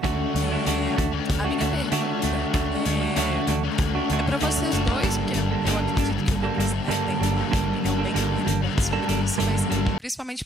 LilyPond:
<<
  \new Staff \with { instrumentName = "Clean electric guitar" } { \time 4/4 \key d \major \tempo 4 = 96 <d a d' fis'>8. <a d' fis'>16 <d a d' fis'>8 <d a d' fis'>8. <a d' fis'>16 <d a d' fis'>8 <d a d' fis'>8 <d a d' fis'>8 | <d a d' fis'>8. <a d' fis'>16 <d a d' fis'>8 <d a d' fis'>8. <a d' fis'>16 <d a d' fis'>8 <d a d' fis'>8 <d a d' fis'>8 | <g, d g bes d' a'>8. <g bes d' a'>16 <g, d g bes d' a'>8 <g bes d' a'>8. <g bes d' a'>16 <g bes d' a'>8 <g, d g bes d' a'>8 <g bes d' a'>8 | <g, d g bes d' a'>8. <g bes d' a'>16 <g, d g bes d' a'>8 <g bes d' a'>8. <g bes d' a'>16 <g bes d' a'>8 <g, d g bes d' a'>8 <g bes d' a'>8 | }
  \new Staff \with { instrumentName = "Distorted electric guitar" } { \clef bass \time 4/4 \key d \major <d a d'>8 <d a d'>8 <d a d'>8. <a d'>8 <a d'>16 <d a d'>8 <d a d'>16 <a d'>16 <d a d'>16 <a d'>16 | <d a d'>8 <d a d'>8 <d a d'>8. <a d'>8 <a d'>16 <d a d'>8 <d a d'>16 <a d'>16 <d a d'>16 <a d'>16 | <g, d g>8 <g, d g>8 <g, d g>8. <d g>8 <d g>16 <g, d g>8 <g, d g>16 <d g>16 <g, d g>16 <d g>16 | <g, d g>8 <g, d g>8 <g, d g>8. <d g>8 <d g>16 <g, d g>8 <g, d g>16 <d g>16 <g, d g>16 <d g>16 | }
  \new Staff \with { instrumentName = "Fingered electric bass" } { \clef bass \time 4/4 \key d \major d,8 d,8 d,8 d,8 d,8 d,8 d8 d,8 | d,8 d,8 d,8 d,8 d,8 d,8 d,8 fis,,8 | g,,8 g,,8 g,,8 g,,8 g,,8 g,,8 g,8 g,,8 | g,,8 g,,8 g,,8 g,,8 g,,8 g,,8 g,,8 g,,8 | }
  \new DrumStaff \with { instrumentName = "Drums" } \drummode { \time 4/4 <hh bd>8 hh8 hh8 <hh bd>8 <hh bd>8 hh8 hh8 hh8 | <hh bd>8 hh8 hh8 hh8 <hh bd>8 hh8 hh8 hh16 bd16 | <hh bd>8 hh8 hh8 <hh bd>8 <hh bd>8 hh8 hh8 hh8 | <hh bd>8 hh8 hh8 hh8 <hh bd>8 hh8 hh8 hh16 bd16 | }
>>